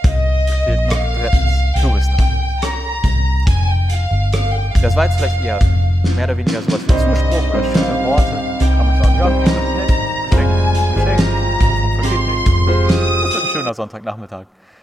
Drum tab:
HH |x-x-x-x-x-x-x-x-|x-x-x-x-x-x-----|x-x-x-x-x-x-x-x-|x-x-x-x-x-x-x-x-|
SD |----r-------r---|----r-------o-oo|----o-------o---|----o-------o---|
BD |o-----o---o---o-|o-----o---o-----|o-----o---o---o-|o-----o---o-----|